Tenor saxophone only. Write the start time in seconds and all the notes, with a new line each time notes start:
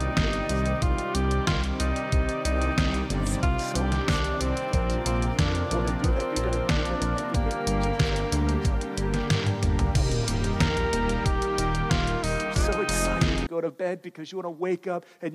Already playing: D#4
0.82 F4
1.14 G4
1.47 F4
1.80 D#4
2.45 D#4
3.43 F4
3.75 G4
4.08 D4
4.41 C4
5.06 C4
5.39 D4
6.04 C4
6.69 D4
7.34 A#3
10.60 A#4
11.25 G4
11.90 F4
12.23 D#4
12.56 D#4